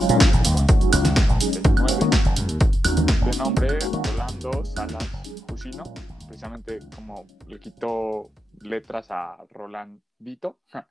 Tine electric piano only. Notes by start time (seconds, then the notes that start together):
0.09 F#3 G#3 C#4 D#4 F4
0.69 F#3 G#3 C#4 D#4 F#4
0.93 F#3 G#3 C#4 D#4 F4
1.41 F#3 G#3 C#4 D#4 G#4
1.64 G#3 A#3 C#4 D#4 F#4
1.88 G#3 A#3 C#4 D#4 F#4
2.01 G#3 A#3 C#4 D#4 F#4
2.84 G#3 A#3 C#4 D#4 F#4
3.45 G#3 A#3 C#4 D#4 F#4
3.56 G#3 A#3 C#4 D#4 F#4
3.80 G#3 A#3 C#4 D#4 F#4
3.93 G#3 A#3 C#4 D#4 F#4
4.52 G#3 A#3 C#4 D#4 G#4
4.76 G#3 A#3 C#4 D#4 F#4
5.24 F#3 G#3 C#4 D#4 G#4
5.48 F#3 G#3 C#4 D#4 F4
5.72 F#3 G#3 C#4 D#4 F4
5.85 F#3 G#3 C#4 D#4 F4
6.68 F#3 G#3 C#4 D#4 F4
7.29 F#3 G#3 C#4 D#4 F4
7.40 F#3 G#3 C#4 D#4 F4
7.64 F#3 G#3 C#4 D#4 F4
7.77 F#3 G#3 C#4 D#4 F4
8.36 F#3 G#3 C#4 D#4 F#4
8.60 F#3 G#3 C#4 D#4 F4
9.08 F#3 G#3 C#4 D#4 G#4